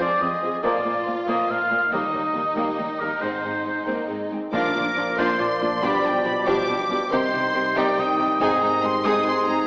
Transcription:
Already playing: harp F2 G#3 C5, violin section G#4
0.00 cello section F2, viola section F3, violin section C4, harp F4, oboe D5
0.21 cello section F2, viola section F3, violin section C4, harp C5, oboe D#5
0.42 cello section F2, viola section F3, harp G#3, violin section C4
0.63 cello section A#2, harp A#2, viola section F3, violin section A#3 F4, oboe D5
0.85 cello section A#2, viola section F3, violin section A#3, harp A#3
1.06 cello section A#2, viola section F3, violin section A#3, harp A#4
1.27 cello section A#2, viola section F3, violin section A#3, oboe D#5
1.48 cello section A#2, viola section F3, violin section A#3, oboe F5
1.70 cello section A#2, viola section F3, violin section A#3, harp A#3
1.92 cello section D#2, harp D#3, viola section G3, violin section A#3 D#4, oboe D#5
2.12 cello section D#2, viola section G3, violin section A#3, harp D#4
2.34 cello section D#2, viola section G3, violin section A#3, harp G4
2.56 cello section D#2, viola section G3, violin section A#3, harp A#4, oboe D#5
2.77 cello section D#2, viola section G3, violin section A#3, harp G4
2.99 cello section D#2, viola section G3, violin section A#3, harp D#4, oboe A#4
3.21 cello section G#2, harp G#2, viola section G#3, violin section C4, oboe C5
3.43 cello section G#2, viola section G#3, harp G#3, violin section C4
3.65 cello section G#2, viola section G#3, violin section C4, harp G#4
3.86 cello section G#2, viola section A#3, violin section C4, harp D#4
4.08 cello section G#2, viola section G#3, violin section C4, harp G#4
4.31 cello section G#2, harp G#3, viola section C4, violin section C4
4.52 double bass section A#1, cello section A#2, harp A#2, timpani A#2, trombone section A#2 F3, viola section F3 A#3, french horn section A#3 D4, violin section D4 F4 D6, oboe A#4
4.74 double bass section A#1, cello section A#2, viola section F3 A#3, harp F3, violin section D4 F4
4.96 double bass section A#1, cello section A#2, viola section F3 A#3, violin section D4 F4, harp D5
5.17 double bass section A#1, cello section A#2, viola section F3 A#3, violin section D4 F4 C6, oboe C5
5.39 double bass section A#1, cello section A#2, viola section F3 A#3, violin section D4 F4, harp D5, oboe D5
5.60 double bass section A#1, cello section A#2, harp F3, viola section F3 A#3, violin section D4 F4
5.82 double bass section B1, harp B2, cello section B2, trombone section B2, viola section F3 G3, french horn section G3, violin section D4 G4 B5, oboe D5
6.04 double bass section B1, cello section B2, viola section F3 G3, harp G3, violin section D4 G4 G5
6.24 double bass section B1, cello section B2, viola section F3 G3, violin section D4 G4 B5
6.45 double bass section B1, cello section B2, viola section F3 G3, violin section D4 G4 D6, harp F4, oboe G4
6.67 double bass section B1, cello section B2, viola section F3 G3, violin section D4 G4, harp D5
6.89 double bass section B1, cello section B2, viola section F3 G3, harp G3, violin section D4 G4
7.10 double bass section C2, trombone section C3 D#3, cello section C3, harp C3, viola section D#3 C4, violin section D#4 G4 C6, french horn section D#4, oboe C5
7.33 double bass section C2, cello section C3, viola section D#3 C4, harp G3, violin section D#4 G4
7.53 double bass section C2, cello section C3, viola section D#3 C4, violin section D#4 G4, harp D#5
7.75 double bass section C2, cello section C3, viola section D#3 C4, violin section D#4 G4 G5, harp D#4, oboe D5
7.97 double bass section C2, cello section C3, viola section D#3 C4, violin section D#4 G4, harp D#5, oboe D#5
8.19 double bass section C2, cello section C3, viola section D#3 C4, harp G3, violin section D#4 G4
8.40 double bass section G#1, cello section G#2, harp G#2, french horn section G#3 C4, viola section G#3 C4, violin section D#4 G#4 G#5, oboe D#5
8.61 double bass section G#1, cello section G#2, harp G#3, viola section G#3 C4, violin section D#4 G#4 A#5
8.83 double bass section G#1, cello section G#2, viola section G#3 C4, violin section D#4 G#4 C6, harp C5
9.04 double bass section G#1, cello section G#2, viola section G#3 C4, violin section D#4 G#4 D#6, oboe G#4
9.25 double bass section G#1, cello section G#2, viola section G#3 C4, violin section D#4 G#4 C6, harp C5
9.46 double bass section G#1, cello section G#2, viola section G#3 C4, harp G#3, violin section D#4 G#4 A#5

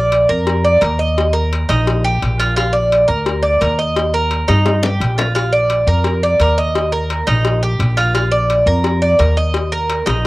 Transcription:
Already playing: upright bass A#1, cuban tres D5
0.12 cowbell
0.29 upright bass F2, cuban tres A#4
0.47 cowbell
0.64 cuban tres D5
0.81 upright bass D#2, cuban tres A#4, cowbell
0.99 cuban tres D#5
1.18 cowbell
1.33 cuban tres A#4
1.53 cowbell
1.69 upright bass A#1, cuban tres D#4, cowbell
1.87 cowbell
2.04 cuban tres G4
2.22 upright bass A#1, cowbell
2.40 cuban tres F4, cowbell
2.56 cuban tres F4, cowbell
2.73 cuban tres D5
2.92 cowbell
3.08 upright bass D2, cuban tres A#4
3.26 cowbell
3.43 cuban tres D5
3.61 upright bass D#2, cuban tres A#4, cowbell
3.79 cuban tres D#5
3.96 cowbell
4.14 cuban tres A#4
4.31 cowbell
4.48 upright bass G2, cuban tres D#4, cowbell, high bongo
4.66 cowbell, high bongo
4.83 cuban tres G4, low bongo
5.00 upright bass A#1, cowbell
5.18 cuban tres F4, cowbell, low bongo
5.35 cuban tres F4, cowbell
5.52 cuban tres D5
5.70 cowbell
5.87 upright bass F2, cuban tres A#4
6.04 cowbell
6.23 cuban tres D5
6.40 upright bass D#2, cuban tres A#4, cowbell
6.58 cuban tres D#5
6.75 cowbell
6.92 cuban tres A#4
7.10 cowbell
7.27 upright bass A#1, cuban tres D#4, cowbell
7.45 cowbell
7.63 cuban tres G4
7.79 upright bass A#1, cowbell
7.97 cuban tres F4, cowbell
8.15 cuban tres F4, cowbell
8.32 cuban tres D5
8.50 cowbell
8.66 upright bass F2, cuban tres A#4
8.84 cowbell
9.02 cuban tres D5
9.19 upright bass D#2, cuban tres A#4, cowbell
9.37 cuban tres D#5
9.54 cowbell
9.72 cuban tres A#4
9.90 cowbell
10.06 upright bass A#1, cuban tres D#4, cowbell, high bongo

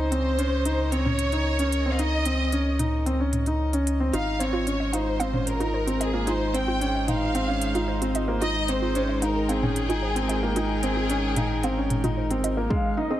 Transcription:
Already playing: analog synth bass C#2, string section C#3 C#4 G#4 D#5, violin section C5
0.03 string section A#4
0.11 felt piano C4, closed hi-hat
0.38 felt piano C#4, closed hi-hat
0.65 felt piano D#4, closed hi-hat
0.91 felt piano C4, violin section C#5, closed hi-hat
1.05 felt piano C#4, mid tom
1.19 closed hi-hat
1.32 felt piano D#4, closed hi-hat
1.59 felt piano C#4, closed hi-hat
1.72 closed hi-hat
1.86 felt piano C4
1.92 violin section F5
1.98 felt piano D#4, violin section D#5, closed hi-hat
2.25 felt piano C4, closed hi-hat
2.52 felt piano C#4, closed hi-hat
2.79 felt piano D#4, closed hi-hat, mid tom
3.06 felt piano C4, closed hi-hat
3.20 felt piano C#4
3.33 closed hi-hat, mid tom
3.46 felt piano D#4, closed hi-hat
3.73 felt piano C#4, closed hi-hat
3.87 closed hi-hat
4.00 felt piano C4
4.13 analog synth bass G#1, string section G#3, felt piano D#4, synth arpeggio sound F4, violin section F5, closed hi-hat
4.39 felt piano C4, string section F4, synth arpeggio sound C5, violin section C#5, closed hi-hat
4.46 string section D#4
4.53 synth arpeggio sound F4
4.67 felt piano C#4, closed hi-hat
4.80 synth arpeggio sound D#5
4.93 felt piano D#4, violin section C5, synth arpeggio sound F5, closed hi-hat
5.20 felt piano C4, synth arpeggio sound F5, closed hi-hat
5.33 felt piano C#4, mid tom
5.47 violin section A#4, closed hi-hat
5.60 felt piano D#4, synth arpeggio sound F4, closed hi-hat
5.74 synth arpeggio sound C5
5.87 felt piano C4, synth arpeggio sound F4, closed hi-hat
5.93 string section C5
6.01 violin section G#4, synth arpeggio sound D#5, closed hi-hat
6.13 felt piano A#3, synth arpeggio sound F4
6.27 felt piano D#4, synth arpeggio sound F4, violin section C5, closed hi-hat
6.54 felt piano C4, synth arpeggio sound C5, violin section G5, closed hi-hat
6.68 synth arpeggio sound F4
6.81 felt piano C#4, closed hi-hat
6.95 synth arpeggio sound D#5
7.08 felt piano D#4, synth arpeggio sound F5, violin section F5, closed hi-hat, mid tom
7.35 felt piano C4, synth arpeggio sound F5, closed hi-hat
7.48 felt piano C#4
7.62 closed hi-hat
7.75 felt piano D#4, synth arpeggio sound F4, closed hi-hat
7.88 synth arpeggio sound C5
8.01 felt piano C4, synth arpeggio sound F4, closed hi-hat
8.15 synth arpeggio sound D#5, closed hi-hat
8.28 felt piano A#3, synth arpeggio sound F4
8.42 felt piano D#4, synth arpeggio sound F4, violin section D#5, closed hi-hat
8.49 string section G5
8.68 felt piano C4, synth arpeggio sound C5, violin section C5, closed hi-hat
8.82 synth arpeggio sound F4
8.95 felt piano C#4, closed hi-hat
9.09 synth arpeggio sound D#5
9.22 felt piano D#4, violin section A#4, synth arpeggio sound F5, closed hi-hat
9.49 felt piano C4, violin section G#4, synth arpeggio sound F5, closed hi-hat
9.63 felt piano C#4, mid tom
9.76 string section A#4, closed hi-hat
9.89 felt piano D#4, synth arpeggio sound F4, closed hi-hat
10.02 synth arpeggio sound C5
10.15 felt piano C4, synth arpeggio sound F4, closed hi-hat
10.29 synth arpeggio sound D#5, closed hi-hat
10.43 felt piano A#3, synth arpeggio sound F4
10.56 felt piano D#4, synth arpeggio sound F4, violin section G#4, closed hi-hat
10.83 felt piano C4, synth arpeggio sound C5, closed hi-hat
10.96 synth arpeggio sound F4
11.10 felt piano C#4, closed hi-hat
11.23 synth arpeggio sound D#5
11.36 felt piano D#4, synth arpeggio sound F5, closed hi-hat, mid tom
11.63 felt piano C4, synth arpeggio sound F5, closed hi-hat
11.77 felt piano C#4
11.90 closed hi-hat, mid tom
12.04 felt piano D#4, synth arpeggio sound F4, closed hi-hat, mid tom
12.17 synth arpeggio sound C5
12.31 felt piano C4, synth arpeggio sound F4, closed hi-hat
12.44 synth arpeggio sound D#5, closed hi-hat
12.57 felt piano A#3, synth arpeggio sound F4
12.70 string section C#3, felt piano G#3, synth arpeggio sound G#4, violin section F5, kick
12.97 string section C#4, felt piano D#4, synth arpeggio sound D#5, violin section D#5
13.04 string section D#5
13.10 felt piano C4, synth arpeggio sound G#4

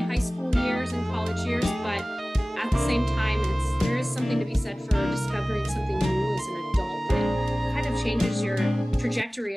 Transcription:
Already playing: upright bass F3, tonewheel organ A3 D#4 G4, upright piano G4 A4 D#5
0.16 kick, ride
0.53 upright bass F2, clean electric guitar F3 A3 D#4, harmonica F5, kick, ride
0.57 clean electric guitar G4
0.76 harmonica D#5
0.90 harmonica G#4, ride
1.11 harmonica C5
1.26 harmonica F5, ride
1.47 harmonica D#5
1.62 upright bass F2, clean electric guitar A3 D#4 G4, snare, ride
1.66 harmonica G#4
1.85 harmonica C5
1.99 harmonica F5, ride
2.19 harmonica D#5
2.35 harmonica G#4, kick, snare, ride
2.57 harmonica C5
2.72 upright bass C2, clean electric guitar C3 E3 A#3 D4, tonewheel organ D3 A#3 E4, upright piano E4 A#4 D6, harmonica C5, kick, ride
3.07 ride
3.44 ride
3.80 upright bass C3, clean electric guitar A#3 D4, snare, ride
3.85 clean electric guitar E3
4.18 clean electric guitar C3 E3 A#3, ride
4.23 clean electric guitar D4
4.54 kick, ride
4.91 upright bass C2, clean electric guitar C3 E3 A#3 D4, harmonica A#4, kick, ride
5.28 ride
5.32 harmonica D#5
5.65 snare, ride
5.69 harmonica G#5
6.00 upright bass C2, clean electric guitar E3 A#3 D4, snare, ride
6.06 harmonica A#5
6.37 harmonica C6, ride
6.74 harmonica A#5, kick, ride
7.09 upright bass A#1, clean electric guitar A#2 G#3 C4 D4, tonewheel organ D4, upright piano G#4 C5 D5, kick, ride
7.13 tonewheel organ C4 G#4
7.47 ride
7.83 ride
8.19 upright bass A#2, clean electric guitar G#3 C4 D4, snare, ride
8.56 clean electric guitar A#2 G#3 C4, ride
8.60 clean electric guitar D4
8.93 kick, ride

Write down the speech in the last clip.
high school years and college years, but at the same time, it's there is something to be said for discovering something new as an adult that kind of changes your trajectory